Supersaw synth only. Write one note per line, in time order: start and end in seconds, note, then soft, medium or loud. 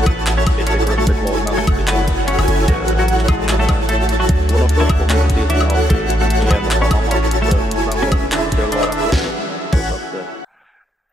0.06 1.05 E4 loud
0.06 1.05 F#4 medium
0.06 1.05 A4 medium
0.06 1.05 C#5 medium
0.06 1.05 A5 loud
1.07 1.65 E4 medium
1.07 1.65 F#4 medium
1.07 1.65 A4 medium
1.07 1.65 C#5 medium
1.07 1.65 G#5 medium
1.67 2.36 E4 medium
1.67 2.36 F#4 medium
1.67 2.36 A4 medium
1.67 2.36 C#5 medium
1.67 2.36 F#5 loud
2.38 2.45 E4 loud
2.38 2.45 F#4 medium
2.38 2.45 A4 medium
2.38 2.45 C#5 medium
2.38 2.45 G#5 loud
2.48 2.66 E4 medium
2.48 2.66 F#4 medium
2.48 2.66 A4 medium
2.48 2.66 C#5 medium
2.48 2.66 G#5 loud
3.28 4.27 E4 loud
3.28 4.27 F#4 medium
3.28 4.27 A4 medium
3.28 4.27 C#5 medium
3.28 4.27 A5 loud
4.29 4.87 D4 medium
4.29 4.87 F#4 medium
4.29 4.87 A4 medium
4.29 4.87 C#5 medium
4.29 4.87 A5 medium
4.89 5.88 D4 medium
4.89 5.88 F#4 medium
4.89 5.88 A4 medium
4.89 5.88 C#5 medium
4.89 5.88 F#5 loud
5.90 6.48 E4 medium
5.90 6.48 F#4 medium
5.90 6.48 A4 medium
5.90 6.48 C#5 medium
5.90 6.48 F#5 loud
6.50 7.49 A4 medium
6.50 7.49 A5 loud
7.51 8.09 F#4 medium
7.51 8.09 C#5 medium
8.12 9.10 D4 medium
8.12 9.10 E4 medium
8.12 9.10 B4 medium
9.12 9.24 E4 medium
9.12 9.24 F#4 medium
9.12 9.24 A4 medium
9.12 9.24 C#5 medium
9.73 9.88 E4 medium
9.73 9.88 F#4 medium
9.73 9.88 A4 medium
9.73 9.88 C#5 medium
9.73 9.88 F#5 loud